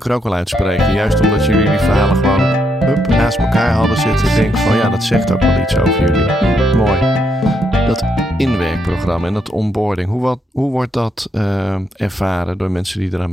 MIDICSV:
0, 0, Header, 1, 7, 480
1, 0, Start_track
1, 0, Key_signature, -1, "major"
1, 0, Tempo, 579151
1, 662, Time_signature, 4, 2, 24, 8
1, 9127, End_track
2, 0, Start_track
2, 0, Title_t, "Clean electric guitar"
2, 0, Program_c, 0, 27
2, 435, Note_on_c, 0, 74, 64
2, 450, Note_on_c, 0, 77, 83
2, 652, Note_off_c, 0, 74, 0
2, 661, Note_off_c, 0, 77, 0
2, 666, Note_on_c, 0, 72, 68
2, 681, Note_on_c, 0, 76, 86
2, 730, Note_off_c, 0, 72, 0
2, 743, Note_off_c, 0, 76, 0
2, 911, Note_on_c, 0, 69, 57
2, 919, Note_on_c, 0, 72, 77
2, 1130, Note_off_c, 0, 69, 0
2, 1134, Note_off_c, 0, 72, 0
2, 1147, Note_on_c, 0, 69, 59
2, 1152, Note_on_c, 0, 72, 78
2, 1368, Note_off_c, 0, 69, 0
2, 1386, Note_off_c, 0, 72, 0
2, 1386, Note_on_c, 0, 70, 66
2, 1390, Note_on_c, 0, 74, 83
2, 1607, Note_off_c, 0, 70, 0
2, 1620, Note_off_c, 0, 74, 0
2, 1621, Note_on_c, 0, 67, 65
2, 1623, Note_on_c, 0, 72, 84
2, 1962, Note_off_c, 0, 67, 0
2, 1986, Note_off_c, 0, 72, 0
2, 1989, Note_on_c, 0, 70, 66
2, 1990, Note_on_c, 0, 74, 88
2, 2315, Note_off_c, 0, 74, 0
2, 2316, Note_off_c, 0, 70, 0
2, 2331, Note_on_c, 0, 72, 65
2, 2332, Note_on_c, 0, 76, 84
2, 2558, Note_off_c, 0, 72, 0
2, 2580, Note_on_c, 0, 70, 71
2, 2582, Note_off_c, 0, 76, 0
2, 2584, Note_on_c, 0, 74, 88
2, 2802, Note_off_c, 0, 74, 0
2, 2803, Note_off_c, 0, 70, 0
2, 2817, Note_on_c, 0, 79, 98
2, 2824, Note_on_c, 0, 76, 76
2, 4225, Note_off_c, 0, 76, 0
2, 4256, Note_on_c, 0, 74, 64
2, 4259, Note_off_c, 0, 79, 0
2, 4262, Note_on_c, 0, 77, 82
2, 4479, Note_off_c, 0, 74, 0
2, 4480, Note_off_c, 0, 77, 0
2, 4507, Note_on_c, 0, 76, 92
2, 4509, Note_on_c, 0, 72, 68
2, 4724, Note_off_c, 0, 76, 0
2, 4725, Note_off_c, 0, 72, 0
2, 4741, Note_on_c, 0, 69, 57
2, 4745, Note_on_c, 0, 72, 76
2, 4961, Note_off_c, 0, 69, 0
2, 4969, Note_off_c, 0, 72, 0
2, 4979, Note_on_c, 0, 72, 78
2, 4984, Note_on_c, 0, 69, 60
2, 5200, Note_off_c, 0, 72, 0
2, 5203, Note_off_c, 0, 69, 0
2, 5208, Note_on_c, 0, 74, 80
2, 5209, Note_on_c, 0, 70, 67
2, 5434, Note_off_c, 0, 70, 0
2, 5457, Note_off_c, 0, 74, 0
2, 5464, Note_on_c, 0, 67, 67
2, 5467, Note_on_c, 0, 72, 85
2, 5801, Note_off_c, 0, 67, 0
2, 5815, Note_off_c, 0, 72, 0
2, 5818, Note_on_c, 0, 76, 86
2, 5825, Note_on_c, 0, 72, 66
2, 6152, Note_off_c, 0, 72, 0
2, 6173, Note_off_c, 0, 76, 0
2, 6182, Note_on_c, 0, 76, 64
2, 6183, Note_on_c, 0, 79, 86
2, 6401, Note_off_c, 0, 79, 0
2, 6402, Note_off_c, 0, 76, 0
2, 6413, Note_on_c, 0, 77, 83
2, 6423, Note_on_c, 0, 74, 70
2, 6637, Note_off_c, 0, 77, 0
2, 6642, Note_off_c, 0, 74, 0
2, 6656, Note_on_c, 0, 79, 80
2, 6667, Note_on_c, 0, 76, 64
2, 8065, Note_off_c, 0, 79, 0
2, 8070, Note_off_c, 0, 76, 0
2, 9127, End_track
3, 0, Start_track
3, 0, Title_t, "Clean electric guitar"
3, 0, Program_c, 1, 27
3, 659, Note_on_c, 1, 64, 77
3, 770, Note_off_c, 1, 64, 0
3, 1027, Note_on_c, 1, 69, 69
3, 1125, Note_off_c, 1, 69, 0
3, 1264, Note_on_c, 1, 76, 68
3, 1363, Note_off_c, 1, 76, 0
3, 1374, Note_on_c, 1, 64, 64
3, 1486, Note_off_c, 1, 64, 0
3, 1506, Note_on_c, 1, 65, 64
3, 1604, Note_off_c, 1, 65, 0
3, 1618, Note_on_c, 1, 64, 74
3, 1728, Note_off_c, 1, 64, 0
3, 1854, Note_on_c, 1, 64, 65
3, 1966, Note_off_c, 1, 64, 0
3, 1979, Note_on_c, 1, 76, 74
3, 2080, Note_off_c, 1, 76, 0
3, 2579, Note_on_c, 1, 62, 79
3, 2688, Note_off_c, 1, 62, 0
3, 2944, Note_on_c, 1, 70, 67
3, 3041, Note_off_c, 1, 70, 0
3, 3185, Note_on_c, 1, 74, 72
3, 3281, Note_off_c, 1, 74, 0
3, 3300, Note_on_c, 1, 62, 65
3, 3408, Note_off_c, 1, 62, 0
3, 3427, Note_on_c, 1, 67, 65
3, 3523, Note_off_c, 1, 67, 0
3, 3532, Note_on_c, 1, 62, 80
3, 3643, Note_off_c, 1, 62, 0
3, 3781, Note_on_c, 1, 62, 64
3, 3888, Note_off_c, 1, 62, 0
3, 3902, Note_on_c, 1, 74, 70
3, 4000, Note_off_c, 1, 74, 0
3, 4488, Note_on_c, 1, 64, 83
3, 4600, Note_off_c, 1, 64, 0
3, 4857, Note_on_c, 1, 69, 74
3, 4956, Note_off_c, 1, 69, 0
3, 5098, Note_on_c, 1, 76, 74
3, 5196, Note_off_c, 1, 76, 0
3, 5211, Note_on_c, 1, 64, 65
3, 5321, Note_off_c, 1, 64, 0
3, 5332, Note_on_c, 1, 65, 68
3, 5433, Note_off_c, 1, 65, 0
3, 5451, Note_on_c, 1, 64, 78
3, 5561, Note_off_c, 1, 64, 0
3, 5690, Note_on_c, 1, 64, 67
3, 5801, Note_off_c, 1, 64, 0
3, 5820, Note_on_c, 1, 76, 74
3, 5918, Note_off_c, 1, 76, 0
3, 6409, Note_on_c, 1, 58, 85
3, 6520, Note_off_c, 1, 58, 0
3, 6778, Note_on_c, 1, 70, 70
3, 6877, Note_off_c, 1, 70, 0
3, 7019, Note_on_c, 1, 74, 74
3, 7117, Note_off_c, 1, 74, 0
3, 7127, Note_on_c, 1, 62, 65
3, 7240, Note_off_c, 1, 62, 0
3, 7253, Note_on_c, 1, 67, 60
3, 7355, Note_off_c, 1, 67, 0
3, 7368, Note_on_c, 1, 62, 82
3, 7481, Note_off_c, 1, 62, 0
3, 7609, Note_on_c, 1, 62, 71
3, 7722, Note_off_c, 1, 62, 0
3, 7737, Note_on_c, 1, 74, 68
3, 7837, Note_off_c, 1, 74, 0
3, 9127, End_track
4, 0, Start_track
4, 0, Title_t, "Nylon-string guitar"
4, 0, Program_c, 2, 24
4, 1021, Note_on_c, 2, 64, 69
4, 1182, Note_off_c, 2, 64, 0
4, 1279, Note_on_c, 2, 64, 64
4, 1434, Note_off_c, 2, 64, 0
4, 1512, Note_on_c, 2, 60, 68
4, 1669, Note_off_c, 2, 60, 0
4, 1854, Note_on_c, 2, 60, 68
4, 2014, Note_off_c, 2, 60, 0
4, 2563, Note_on_c, 2, 58, 89
4, 2727, Note_off_c, 2, 58, 0
4, 3165, Note_on_c, 2, 62, 67
4, 3329, Note_off_c, 2, 62, 0
4, 3758, Note_on_c, 2, 58, 70
4, 3922, Note_off_c, 2, 58, 0
4, 4008, Note_on_c, 2, 58, 74
4, 4169, Note_off_c, 2, 58, 0
4, 4255, Note_on_c, 2, 57, 69
4, 4413, Note_off_c, 2, 57, 0
4, 4494, Note_on_c, 2, 60, 86
4, 4652, Note_off_c, 2, 60, 0
4, 4857, Note_on_c, 2, 64, 68
4, 5017, Note_off_c, 2, 64, 0
4, 5090, Note_on_c, 2, 64, 72
4, 5252, Note_off_c, 2, 64, 0
4, 5344, Note_on_c, 2, 60, 65
4, 5502, Note_off_c, 2, 60, 0
4, 6154, Note_on_c, 2, 57, 69
4, 6319, Note_off_c, 2, 57, 0
4, 6414, Note_on_c, 2, 58, 89
4, 6573, Note_off_c, 2, 58, 0
4, 6773, Note_on_c, 2, 62, 69
4, 6935, Note_off_c, 2, 62, 0
4, 7010, Note_on_c, 2, 62, 69
4, 7173, Note_off_c, 2, 62, 0
4, 7252, Note_on_c, 2, 58, 67
4, 7414, Note_off_c, 2, 58, 0
4, 7609, Note_on_c, 2, 58, 70
4, 7770, Note_off_c, 2, 58, 0
4, 7852, Note_on_c, 2, 58, 81
4, 8013, Note_off_c, 2, 58, 0
4, 9127, End_track
5, 0, Start_track
5, 0, Title_t, "Fingered electric bass"
5, 0, Program_c, 3, 33
5, 648, Note_on_c, 3, 29, 86
5, 760, Note_off_c, 3, 29, 0
5, 896, Note_on_c, 3, 33, 88
5, 1004, Note_off_c, 3, 33, 0
5, 1129, Note_on_c, 3, 38, 81
5, 1334, Note_off_c, 3, 38, 0
5, 1488, Note_on_c, 3, 29, 76
5, 1590, Note_off_c, 3, 29, 0
5, 1603, Note_on_c, 3, 36, 92
5, 1916, Note_off_c, 3, 36, 0
5, 1971, Note_on_c, 3, 48, 85
5, 2470, Note_off_c, 3, 48, 0
5, 2570, Note_on_c, 3, 31, 91
5, 2679, Note_off_c, 3, 31, 0
5, 2807, Note_on_c, 3, 34, 97
5, 2917, Note_off_c, 3, 34, 0
5, 3039, Note_on_c, 3, 40, 81
5, 3246, Note_off_c, 3, 40, 0
5, 3413, Note_on_c, 3, 31, 80
5, 3512, Note_off_c, 3, 31, 0
5, 3520, Note_on_c, 3, 34, 93
5, 3832, Note_off_c, 3, 34, 0
5, 3888, Note_on_c, 3, 46, 86
5, 4387, Note_off_c, 3, 46, 0
5, 4485, Note_on_c, 3, 29, 99
5, 4595, Note_off_c, 3, 29, 0
5, 4730, Note_on_c, 3, 33, 88
5, 4837, Note_off_c, 3, 33, 0
5, 4964, Note_on_c, 3, 38, 79
5, 5168, Note_off_c, 3, 38, 0
5, 5329, Note_on_c, 3, 34, 82
5, 5428, Note_off_c, 3, 34, 0
5, 5437, Note_on_c, 3, 36, 94
5, 5750, Note_off_c, 3, 36, 0
5, 5812, Note_on_c, 3, 48, 87
5, 6310, Note_off_c, 3, 48, 0
5, 6404, Note_on_c, 3, 31, 96
5, 6514, Note_off_c, 3, 31, 0
5, 6646, Note_on_c, 3, 34, 93
5, 6756, Note_off_c, 3, 34, 0
5, 6882, Note_on_c, 3, 40, 87
5, 7087, Note_off_c, 3, 40, 0
5, 7253, Note_on_c, 3, 41, 83
5, 7351, Note_off_c, 3, 41, 0
5, 7364, Note_on_c, 3, 34, 87
5, 7675, Note_off_c, 3, 34, 0
5, 7734, Note_on_c, 3, 46, 82
5, 8032, Note_off_c, 3, 46, 0
5, 8090, Note_on_c, 3, 31, 72
5, 8208, Note_off_c, 3, 31, 0
5, 8217, Note_on_c, 3, 33, 70
5, 8323, Note_off_c, 3, 33, 0
5, 9127, End_track
6, 0, Start_track
6, 0, Title_t, "Muted nylon-string guitar strokes"
6, 653, Note_on_c, 9, 29, 83
6, 736, Note_off_c, 9, 29, 0
6, 2089, Note_on_c, 9, 29, 73
6, 2172, Note_off_c, 9, 29, 0
6, 2933, Note_on_c, 9, 29, 69
6, 3016, Note_off_c, 9, 29, 0
6, 5692, Note_on_c, 9, 29, 75
6, 5775, Note_off_c, 9, 29, 0
6, 5931, Note_on_c, 9, 29, 80
6, 6013, Note_off_c, 9, 29, 0
6, 8096, Note_on_c, 9, 29, 74
6, 8179, Note_off_c, 9, 29, 0
6, 9127, End_track
7, 0, Start_track
7, 0, Title_t, "Drums"
7, 666, Note_on_c, 9, 68, 65
7, 748, Note_off_c, 9, 68, 0
7, 1025, Note_on_c, 9, 63, 70
7, 1025, Note_on_c, 9, 68, 63
7, 1108, Note_off_c, 9, 63, 0
7, 1108, Note_off_c, 9, 68, 0
7, 1271, Note_on_c, 9, 63, 63
7, 1354, Note_off_c, 9, 63, 0
7, 1381, Note_on_c, 9, 68, 60
7, 1382, Note_on_c, 9, 64, 66
7, 1464, Note_off_c, 9, 68, 0
7, 1465, Note_off_c, 9, 64, 0
7, 1745, Note_on_c, 9, 63, 72
7, 1828, Note_off_c, 9, 63, 0
7, 1868, Note_on_c, 9, 68, 61
7, 1951, Note_off_c, 9, 68, 0
7, 2106, Note_on_c, 9, 68, 65
7, 2189, Note_off_c, 9, 68, 0
7, 2333, Note_on_c, 9, 63, 61
7, 2333, Note_on_c, 9, 64, 65
7, 2416, Note_off_c, 9, 63, 0
7, 2416, Note_off_c, 9, 64, 0
7, 2457, Note_on_c, 9, 63, 73
7, 2540, Note_off_c, 9, 63, 0
7, 2590, Note_on_c, 9, 68, 66
7, 2673, Note_off_c, 9, 68, 0
7, 2937, Note_on_c, 9, 63, 71
7, 2956, Note_on_c, 9, 68, 61
7, 3020, Note_off_c, 9, 63, 0
7, 3039, Note_off_c, 9, 68, 0
7, 3179, Note_on_c, 9, 63, 59
7, 3262, Note_off_c, 9, 63, 0
7, 3287, Note_on_c, 9, 64, 57
7, 3305, Note_on_c, 9, 68, 66
7, 3370, Note_off_c, 9, 64, 0
7, 3387, Note_off_c, 9, 68, 0
7, 3664, Note_on_c, 9, 63, 65
7, 3747, Note_off_c, 9, 63, 0
7, 3776, Note_on_c, 9, 68, 63
7, 3859, Note_off_c, 9, 68, 0
7, 4017, Note_on_c, 9, 68, 61
7, 4099, Note_off_c, 9, 68, 0
7, 4258, Note_on_c, 9, 63, 50
7, 4258, Note_on_c, 9, 64, 58
7, 4341, Note_off_c, 9, 63, 0
7, 4341, Note_off_c, 9, 64, 0
7, 4378, Note_on_c, 9, 63, 59
7, 4461, Note_off_c, 9, 63, 0
7, 4497, Note_on_c, 9, 68, 66
7, 4579, Note_off_c, 9, 68, 0
7, 4857, Note_on_c, 9, 63, 61
7, 4864, Note_on_c, 9, 68, 61
7, 4940, Note_off_c, 9, 63, 0
7, 4947, Note_off_c, 9, 68, 0
7, 5098, Note_on_c, 9, 63, 54
7, 5181, Note_off_c, 9, 63, 0
7, 5210, Note_on_c, 9, 64, 52
7, 5219, Note_on_c, 9, 68, 62
7, 5293, Note_off_c, 9, 64, 0
7, 5302, Note_off_c, 9, 68, 0
7, 5582, Note_on_c, 9, 63, 61
7, 5665, Note_off_c, 9, 63, 0
7, 5708, Note_on_c, 9, 68, 63
7, 5791, Note_off_c, 9, 68, 0
7, 5936, Note_on_c, 9, 68, 65
7, 6019, Note_off_c, 9, 68, 0
7, 6183, Note_on_c, 9, 63, 55
7, 6183, Note_on_c, 9, 64, 61
7, 6266, Note_off_c, 9, 63, 0
7, 6266, Note_off_c, 9, 64, 0
7, 6313, Note_on_c, 9, 63, 65
7, 6396, Note_off_c, 9, 63, 0
7, 6422, Note_on_c, 9, 68, 66
7, 6505, Note_off_c, 9, 68, 0
7, 6782, Note_on_c, 9, 68, 62
7, 6785, Note_on_c, 9, 63, 69
7, 6785, Note_on_c, 9, 64, 62
7, 6865, Note_off_c, 9, 68, 0
7, 6868, Note_off_c, 9, 63, 0
7, 6868, Note_off_c, 9, 64, 0
7, 7142, Note_on_c, 9, 68, 60
7, 7224, Note_off_c, 9, 68, 0
7, 7515, Note_on_c, 9, 63, 68
7, 7597, Note_off_c, 9, 63, 0
7, 7629, Note_on_c, 9, 68, 63
7, 7712, Note_off_c, 9, 68, 0
7, 7757, Note_on_c, 9, 63, 48
7, 7840, Note_off_c, 9, 63, 0
7, 7860, Note_on_c, 9, 68, 66
7, 7871, Note_on_c, 9, 63, 50
7, 7943, Note_off_c, 9, 68, 0
7, 7954, Note_off_c, 9, 63, 0
7, 7999, Note_on_c, 9, 63, 53
7, 8082, Note_off_c, 9, 63, 0
7, 8112, Note_on_c, 9, 64, 66
7, 8195, Note_off_c, 9, 64, 0
7, 8240, Note_on_c, 9, 64, 74
7, 8323, Note_off_c, 9, 64, 0
7, 9127, End_track
0, 0, End_of_file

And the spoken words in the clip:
ik er ook wel uitspreken. Ja. Juist omdat jullie die verhalen gewoon hup, naast elkaar hadden zitten. Ik denk van ja, dat zegt ook wel iets over jullie. Hm. Mooi. Dat inwerkprogramma en dat onboarding, hoe, wat, hoe wordt dat eh, ervaren door mensen die eraan